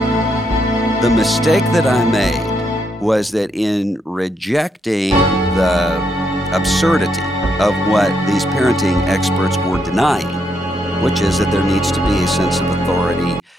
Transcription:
0, 0, Header, 1, 9, 480
1, 0, Start_track
1, 0, Tempo, 769231
1, 311, Time_signature, 3, 2, 24, 8
1, 8361, End_track
2, 0, Start_track
2, 0, Title_t, "Violin section"
2, 0, Program_c, 0, 48
2, 3191, Note_on_c, 0, 93, 37
2, 3671, Note_on_c, 0, 94, 39
2, 5275, Note_off_c, 0, 94, 0
2, 5275, Note_on_c, 0, 95, 39
2, 5806, Note_off_c, 0, 93, 0
2, 5806, Note_off_c, 0, 95, 0
2, 6065, Note_on_c, 0, 89, 35
2, 6067, Note_on_c, 0, 90, 34
2, 8204, Note_off_c, 0, 90, 0
2, 8361, Note_off_c, 0, 89, 0
2, 8361, End_track
3, 0, Start_track
3, 0, Title_t, "Violin section"
3, 0, Program_c, 1, 48
3, 0, Note_on_c, 1, 76, 59
3, 287, Note_off_c, 1, 76, 0
3, 314, Note_on_c, 1, 76, 46
3, 1728, Note_off_c, 1, 76, 0
3, 3193, Note_on_c, 1, 78, 58
3, 6047, Note_off_c, 1, 78, 0
3, 6073, Note_on_c, 1, 80, 46
3, 8361, Note_off_c, 1, 80, 0
3, 8361, End_track
4, 0, Start_track
4, 0, Title_t, "Violin section"
4, 0, Program_c, 2, 48
4, 0, Note_on_c, 2, 69, 58
4, 286, Note_off_c, 2, 69, 0
4, 315, Note_on_c, 2, 69, 49
4, 1728, Note_off_c, 2, 69, 0
4, 3192, Note_on_c, 2, 69, 62
4, 6047, Note_off_c, 2, 69, 0
4, 6073, Note_on_c, 2, 68, 43
4, 8361, Note_off_c, 2, 68, 0
4, 8361, End_track
5, 0, Start_track
5, 0, Title_t, "Viola section"
5, 0, Program_c, 3, 48
5, 0, Note_on_c, 3, 59, 58
5, 289, Note_off_c, 3, 59, 0
5, 308, Note_on_c, 3, 59, 50
5, 1725, Note_off_c, 3, 59, 0
5, 3190, Note_on_c, 3, 61, 65
5, 6046, Note_off_c, 3, 61, 0
5, 6074, Note_on_c, 3, 61, 45
5, 8361, Note_off_c, 3, 61, 0
5, 8361, End_track
6, 0, Start_track
6, 0, Title_t, "Cello section"
6, 0, Program_c, 4, 48
6, 0, Note_on_c, 4, 45, 57
6, 287, Note_off_c, 4, 45, 0
6, 312, Note_on_c, 4, 45, 48
6, 1727, Note_off_c, 4, 45, 0
6, 3191, Note_on_c, 4, 42, 60
6, 6046, Note_off_c, 4, 42, 0
6, 6072, Note_on_c, 4, 41, 48
6, 8361, Note_off_c, 4, 41, 0
6, 8361, End_track
7, 0, Start_track
7, 0, Title_t, "Double bass section"
7, 0, Program_c, 5, 48
7, 0, Note_on_c, 5, 33, 53
7, 290, Note_off_c, 5, 33, 0
7, 312, Note_on_c, 5, 33, 49
7, 1727, Note_off_c, 5, 33, 0
7, 3190, Note_on_c, 5, 30, 58
7, 6046, Note_off_c, 5, 30, 0
7, 6072, Note_on_c, 5, 29, 47
7, 8361, Note_off_c, 5, 29, 0
7, 8361, End_track
8, 0, Start_track
8, 0, Title_t, "Sub drop"
8, 0, Program_c, 6, 103
8, 3191, Note_on_c, 6, 60, 55
8, 4631, Note_off_c, 6, 60, 0
8, 8361, End_track
9, 0, Start_track
9, 0, Title_t, "Taiko and cinematic ensemble drums"
9, 316, Note_on_c, 9, 41, 76
9, 378, Note_off_c, 9, 41, 0
9, 675, Note_on_c, 9, 41, 62
9, 738, Note_off_c, 9, 41, 0
9, 1394, Note_on_c, 9, 41, 69
9, 1457, Note_off_c, 9, 41, 0
9, 3193, Note_on_c, 9, 41, 77
9, 3255, Note_off_c, 9, 41, 0
9, 4156, Note_on_c, 9, 41, 64
9, 4219, Note_off_c, 9, 41, 0
9, 4635, Note_on_c, 9, 41, 82
9, 4698, Note_off_c, 9, 41, 0
9, 5593, Note_on_c, 9, 41, 61
9, 5655, Note_off_c, 9, 41, 0
9, 6078, Note_on_c, 9, 41, 78
9, 6140, Note_off_c, 9, 41, 0
9, 7036, Note_on_c, 9, 41, 63
9, 7098, Note_off_c, 9, 41, 0
9, 7513, Note_on_c, 9, 41, 74
9, 7575, Note_off_c, 9, 41, 0
9, 8361, End_track
0, 0, End_of_file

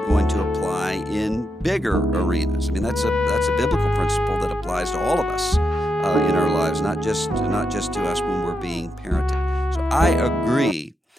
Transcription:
0, 0, Header, 1, 4, 480
1, 0, Start_track
1, 0, Key_signature, 4, "minor"
1, 0, Tempo, 899550
1, 1012, Time_signature, 4, 2, 24, 8
1, 5718, End_track
2, 0, Start_track
2, 0, Title_t, "Trumpet"
2, 0, Program_c, 0, 56
2, 0, Note_on_c, 0, 69, 62
2, 874, Note_off_c, 0, 69, 0
2, 1528, Note_on_c, 0, 71, 85
2, 1991, Note_on_c, 0, 68, 83
2, 1999, Note_off_c, 0, 71, 0
2, 2461, Note_off_c, 0, 68, 0
2, 2467, Note_on_c, 0, 66, 69
2, 2954, Note_on_c, 0, 68, 78
2, 2962, Note_off_c, 0, 66, 0
2, 3697, Note_off_c, 0, 68, 0
2, 3709, Note_on_c, 0, 68, 49
2, 3753, Note_on_c, 0, 69, 60
2, 3761, Note_off_c, 0, 68, 0
2, 3902, Note_on_c, 0, 66, 67
2, 3910, Note_off_c, 0, 69, 0
2, 4222, Note_off_c, 0, 66, 0
2, 4241, Note_on_c, 0, 68, 65
2, 4688, Note_off_c, 0, 68, 0
2, 4869, Note_on_c, 0, 66, 66
2, 5203, Note_on_c, 0, 64, 67
2, 5211, Note_off_c, 0, 66, 0
2, 5696, Note_on_c, 0, 63, 70
2, 5704, Note_off_c, 0, 64, 0
2, 5718, Note_off_c, 0, 63, 0
2, 5718, End_track
3, 0, Start_track
3, 0, Title_t, "Upright piano"
3, 0, Program_c, 1, 0
3, 0, Control_c, 1, 64, 127
3, 0, Note_on_c, 1, 57, 45
3, 0, Note_on_c, 1, 61, 45
3, 0, Note_on_c, 1, 63, 40
3, 0, Note_on_c, 1, 66, 49
3, 51, Note_off_c, 1, 57, 0
3, 51, Note_on_c, 1, 57, 40
3, 58, Note_off_c, 1, 63, 0
3, 60, Note_on_c, 1, 60, 36
3, 61, Control_c, 1, 64, 0
3, 62, Note_off_c, 1, 66, 0
3, 63, Note_off_c, 1, 61, 0
3, 67, Note_on_c, 1, 64, 39
3, 79, Note_on_c, 1, 66, 44
3, 170, Control_c, 1, 64, 127
3, 1010, Note_off_c, 1, 57, 0
3, 1015, Note_off_c, 1, 60, 0
3, 1019, Note_off_c, 1, 64, 0
3, 1019, Control_c, 1, 64, 0
3, 1025, Note_off_c, 1, 66, 0
3, 1026, Note_on_c, 1, 59, 38
3, 1028, Note_on_c, 1, 56, 40
3, 1032, Note_on_c, 1, 63, 37
3, 1036, Note_on_c, 1, 64, 43
3, 1125, Control_c, 1, 64, 127
3, 2937, Note_off_c, 1, 59, 0
3, 2938, Note_off_c, 1, 56, 0
3, 2938, Control_c, 1, 64, 0
3, 2940, Note_off_c, 1, 63, 0
3, 2942, Note_off_c, 1, 64, 0
3, 3034, Control_c, 1, 64, 127
3, 3270, Note_on_c, 1, 57, 45
3, 3275, Note_on_c, 1, 61, 42
3, 3277, Note_on_c, 1, 66, 50
3, 3279, Note_on_c, 1, 63, 42
3, 3895, Note_on_c, 1, 59, 44
3, 3897, Note_off_c, 1, 57, 0
3, 3897, Control_c, 1, 64, 0
3, 3899, Note_off_c, 1, 61, 0
3, 3900, Note_off_c, 1, 66, 0
3, 3901, Note_off_c, 1, 63, 0
3, 3908, Note_on_c, 1, 60, 39
3, 3915, Note_on_c, 1, 64, 42
3, 3923, Note_on_c, 1, 66, 49
3, 3991, Control_c, 1, 64, 127
3, 4853, Note_off_c, 1, 59, 0
3, 4858, Control_c, 1, 64, 0
3, 4859, Note_off_c, 1, 60, 0
3, 4863, Note_off_c, 1, 64, 0
3, 4867, Note_off_c, 1, 66, 0
3, 4947, Control_c, 1, 64, 127
3, 5340, Note_on_c, 1, 59, 42
3, 5342, Note_on_c, 1, 75, 35
3, 5345, Note_on_c, 1, 52, 39
3, 5348, Note_on_c, 1, 68, 45
3, 5653, Note_on_c, 1, 61, 36
3, 5660, Note_on_c, 1, 66, 33
3, 5661, Note_off_c, 1, 68, 0
3, 5669, Note_on_c, 1, 68, 39
3, 5718, Note_off_c, 1, 52, 0
3, 5718, Note_off_c, 1, 59, 0
3, 5718, Note_off_c, 1, 61, 0
3, 5718, Note_off_c, 1, 66, 0
3, 5718, Note_off_c, 1, 68, 0
3, 5718, Note_off_c, 1, 75, 0
3, 5718, End_track
4, 0, Start_track
4, 0, Title_t, "Upright bass"
4, 0, Program_c, 2, 32
4, 53, Note_on_c, 2, 38, 63
4, 671, Note_off_c, 2, 38, 0
4, 701, Note_on_c, 2, 40, 44
4, 846, Note_off_c, 2, 40, 0
4, 856, Note_on_c, 2, 36, 50
4, 1003, Note_off_c, 2, 36, 0
4, 1019, Note_on_c, 2, 37, 72
4, 1473, Note_off_c, 2, 37, 0
4, 1502, Note_on_c, 2, 38, 61
4, 1955, Note_off_c, 2, 38, 0
4, 1980, Note_on_c, 2, 32, 68
4, 2913, Note_off_c, 2, 32, 0
4, 2947, Note_on_c, 2, 39, 71
4, 3877, Note_off_c, 2, 39, 0
4, 3900, Note_on_c, 2, 32, 68
4, 4834, Note_off_c, 2, 32, 0
4, 4862, Note_on_c, 2, 37, 72
4, 5315, Note_off_c, 2, 37, 0
4, 5336, Note_on_c, 2, 38, 63
4, 5718, Note_off_c, 2, 38, 0
4, 5718, End_track
0, 0, End_of_file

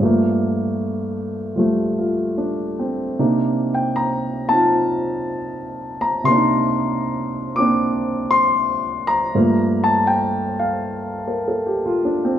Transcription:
0, 0, Header, 1, 2, 480
1, 0, Start_track
1, 0, Key_signature, -2, "minor"
1, 0, Tempo, 790514
1, 23, Time_signature, 4, 2, 24, 8
1, 2423, Tempo, 767263
1, 7677, End_track
2, 0, Start_track
2, 0, Title_t, "Grand piano"
2, 0, Program_c, 0, 0
2, 0, Control_c, 0, 64, 127
2, 0, Note_on_c, 0, 43, 44
2, 10, Note_on_c, 0, 53, 41
2, 18, Note_on_c, 0, 57, 45
2, 31, Control_c, 0, 64, 0
2, 32, Note_on_c, 0, 58, 50
2, 121, Control_c, 0, 64, 127
2, 935, Note_off_c, 0, 53, 0
2, 944, Note_on_c, 0, 53, 36
2, 953, Note_on_c, 0, 55, 29
2, 956, Note_off_c, 0, 57, 0
2, 965, Note_on_c, 0, 57, 42
2, 1205, Note_on_c, 0, 65, 36
2, 1443, Note_on_c, 0, 62, 38
2, 1550, Note_off_c, 0, 65, 0
2, 1696, Note_on_c, 0, 60, 38
2, 1838, Note_off_c, 0, 62, 0
2, 1930, Note_off_c, 0, 58, 0
2, 1931, Note_off_c, 0, 43, 0
2, 1931, Note_off_c, 0, 53, 0
2, 1936, Note_off_c, 0, 55, 0
2, 1937, Note_on_c, 0, 48, 45
2, 1939, Note_on_c, 0, 58, 41
2, 1939, Note_on_c, 0, 62, 38
2, 1942, Note_off_c, 0, 57, 0
2, 1942, Note_on_c, 0, 63, 47
2, 1951, Control_c, 0, 64, 0
2, 2038, Note_off_c, 0, 60, 0
2, 2044, Control_c, 0, 64, 127
2, 2273, Note_on_c, 0, 79, 65
2, 2403, Note_on_c, 0, 82, 77
2, 2425, Note_off_c, 0, 79, 0
2, 2480, Note_off_c, 0, 82, 0
2, 2734, Note_on_c, 0, 81, 81
2, 2737, Note_off_c, 0, 63, 0
2, 2740, Note_on_c, 0, 60, 39
2, 2747, Note_on_c, 0, 63, 37
2, 2757, Note_on_c, 0, 65, 46
2, 3687, Note_on_c, 0, 82, 75
2, 3738, Note_off_c, 0, 81, 0
2, 3820, Note_off_c, 0, 48, 0
2, 3830, Note_on_c, 0, 48, 47
2, 3839, Note_on_c, 0, 84, 93
2, 3840, Note_off_c, 0, 58, 0
2, 3840, Note_off_c, 0, 82, 0
2, 3850, Note_on_c, 0, 58, 43
2, 3860, Note_off_c, 0, 60, 0
2, 3864, Note_off_c, 0, 63, 0
2, 3865, Note_off_c, 0, 62, 0
2, 3869, Note_off_c, 0, 65, 0
2, 3877, Note_on_c, 0, 62, 40
2, 3896, Note_on_c, 0, 63, 53
2, 4653, Note_off_c, 0, 58, 0
2, 4655, Note_on_c, 0, 86, 79
2, 4662, Note_on_c, 0, 58, 43
2, 4671, Note_off_c, 0, 62, 0
2, 4673, Note_on_c, 0, 60, 41
2, 4680, Note_on_c, 0, 62, 49
2, 4684, Note_off_c, 0, 84, 0
2, 5118, Note_off_c, 0, 86, 0
2, 5123, Note_on_c, 0, 84, 93
2, 5603, Note_on_c, 0, 82, 94
2, 5629, Note_off_c, 0, 84, 0
2, 5757, Note_off_c, 0, 48, 0
2, 5770, Note_off_c, 0, 58, 0
2, 5774, Note_on_c, 0, 43, 45
2, 5775, Note_off_c, 0, 60, 0
2, 5776, Note_on_c, 0, 53, 42
2, 5779, Note_off_c, 0, 62, 0
2, 5779, Note_on_c, 0, 57, 38
2, 5783, Note_on_c, 0, 58, 50
2, 5786, Control_c, 0, 64, 0
2, 5791, Note_off_c, 0, 63, 0
2, 5880, Control_c, 0, 64, 127
2, 6066, Note_off_c, 0, 82, 0
2, 6080, Note_on_c, 0, 81, 82
2, 6227, Note_on_c, 0, 79, 80
2, 6245, Note_off_c, 0, 81, 0
2, 6547, Note_off_c, 0, 79, 0
2, 6554, Note_on_c, 0, 77, 63
2, 6980, Note_on_c, 0, 70, 42
2, 7107, Note_on_c, 0, 69, 40
2, 7126, Note_off_c, 0, 70, 0
2, 7223, Note_on_c, 0, 67, 44
2, 7271, Note_off_c, 0, 69, 0
2, 7345, Note_on_c, 0, 65, 53
2, 7455, Note_off_c, 0, 67, 0
2, 7465, Note_on_c, 0, 62, 47
2, 7514, Note_off_c, 0, 77, 0
2, 7555, Note_off_c, 0, 65, 0
2, 7589, Note_on_c, 0, 60, 50
2, 7611, Note_off_c, 0, 62, 0
2, 7677, Note_off_c, 0, 43, 0
2, 7677, Note_off_c, 0, 53, 0
2, 7677, Note_off_c, 0, 57, 0
2, 7677, Note_off_c, 0, 58, 0
2, 7677, Note_off_c, 0, 60, 0
2, 7677, End_track
0, 0, End_of_file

